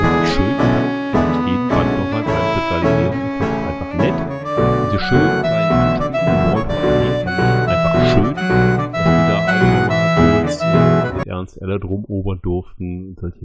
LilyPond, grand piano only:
\new Staff \with { instrumentName = "Grand piano" } { \clef bass \time 4/4 \key a \mixolydian \tempo 4 = 107 <e, d e gis b e'>8 r8 <b,, b, d gis b e'>8 r8 <e, d e gis b e'>8 r8 <b,, b, d gis b e'>8 r8 | <a,, a, cis e a e'>8 r8 <e,, e, cis e a e'>8 r8 <a,, a, cis e a e'>8 r8 <e,, e, cis e a e'>8 r8 | \key b \minor <b,, b, d a b fis'>8 r8 <fis,, fis, d a b fis'>8 r8 <b,, b, d a b fis'>8 r8 <fis,, fis, d a b fis'>8 r32 gis,,32 a,,32 ais,,32 | <b,, b, d g b fis'>8 r8 <b,, b, d g b fis'>8 r8 <b,, b, d g b fis'>8 r8 <b,, b, d g b fis'>8 r8 |
<e, e gis b gis'>8 r8 <b,, b, e gis b gis'>8 r8 <e, e gis b gis'>8 r8 <b,, b, e gis b gis'>8 r32 b,,32 c,32 r32 | }